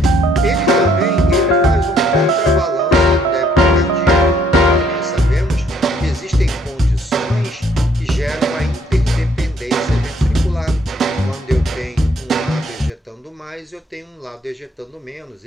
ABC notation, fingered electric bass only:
X:1
M:4/4
L:1/16
Q:"Swing 16ths" 1/4=93
K:Eb
V:1 name="Fingered electric bass" clef=bass
E,,2 z3 G,, z E,, z2 E,, z2 E, z D,, | z2 E,,2 z2 E,,2 z E,,2 z E,,2 z2 | B,,,2 z3 D,, z B,,, z2 B,,, z2 B,, z =A,,, | B,,,2 z3 D,, z B,,, B,,,2 z3 B,, z D,, |
E,,2 z3 G,, z E,, z2 E,, z2 E, z D,, |]